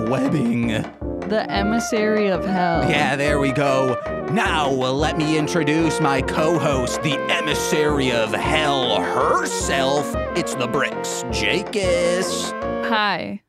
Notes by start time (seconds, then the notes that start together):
Already playing: D5
0.07 davul high
0.24 F2 F3 D4, davul high
0.36 davul high
0.46 davul high
0.62 A#1 F3 D4, davul high, davul low
0.84 davul high
0.94 davul high
1.01 F2 F3 D4, davul low
1.22 davul high
1.31 davul high
1.39 F3 D4, davul high
1.49 F5
1.56 D#2 F#3 D#4, davul low
1.79 davul high
1.90 D#5
1.95 A#1 F#3 D#4, davul high
2.07 davul high
2.17 davul high
2.30 D#2 D5
2.35 F#3 D#4, davul high, davul low
2.48 F#5
2.57 davul high
2.67 davul high
2.74 A#1 F#3 D#4, davul low
2.95 davul high
3.03 davul high
3.11 F#3 D#4
3.23 D#5
3.27 D#2 F#3 D#4, davul low
3.49 davul high
3.58 davul high
3.63 F#3 D5, davul high
3.67 A#1 D#4
3.78 davul high
3.88 davul high
3.97 davul high
4.02 D#4 D#5
4.06 D#2 F#3, davul high, davul low
4.17 davul high
4.21 F#4
4.28 davul high
4.45 A#1 F#3 D#4, davul low
4.65 davul high
4.73 davul high
4.81 F#3 D#4, davul high
4.89 davul high
4.99 A#1 C#3, davul low
5.03 F4
5.21 davul high
5.31 davul high
5.39 F2 F3, davul high
5.43 A4
5.52 davul high
5.79 A#1 F3, davul high, davul low
5.83 A#4
5.90 davul high
6.02 davul high
6.18 F2 F3 C5, davul low
6.25 F#3 A#4, davul high
6.34 A3 C5, davul high
6.53 F3 A#3 C#4 C#5, davul high
6.71 F1 C4 D#5, davul low
6.87 A3 C5
6.94 davul high
7.00 A#3 C#5, davul high
7.10 C2 A3 C5, davul high
7.22 davul high
7.33 davul high
7.49 F1 F3 A#4, davul high, davul low
7.62 davul high
7.72 davul high
7.88 C2 F3 A4, davul low
7.95 D#3 F#4
8.00 davul high
8.04 F3 A4
8.10 davul high
8.25 C#3 A3 C4 F4, davul high
8.42 A#1 C#3 F4, davul low
8.65 davul high
8.74 davul high
8.82 F2 F3 A4, davul high
8.93 davul high
9.04 davul high
9.21 A#1 F3 A#4, davul high, davul low
9.33 F#3 A#4, davul high
9.43 davul high
9.50 F#3 A#4
9.60 F2 F3 C5, davul low
9.71 davul high
9.80 davul high
9.96 A#3 C#4 C#5, davul high
10.13 F1 C4 D#5, davul low
10.25 C5, davul high
10.30 A3
10.35 davul high
10.40 A#3 C#5
10.44 davul high
10.52 C2 A3 C5, davul high
10.74 davul high
10.91 F1 F3 A#4, davul high
11.03 davul high
11.12 davul high
11.30 C2 F3 A4, davul low
11.50 davul high
11.59 davul high
11.66 A3 C4, davul high
11.75 davul high
11.83 A#1 A#3 C#5, davul low
11.93 C4 D#5
12.01 A#3 C#5
12.06 davul high
12.14 davul high
12.23 F2 F3 C5, davul high
12.30 A#3 C#5
12.34 davul high
12.39 A3 C5
12.44 davul high
12.61 A#1 A#3 C#5, davul high, davul low
12.73 davul high
12.84 davul high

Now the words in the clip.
webbing. The emissary of hell. Yeah, there we go. Now, let me introduce my co host, the emissary of hell herself. It's the Bricks, Jakis. Hi.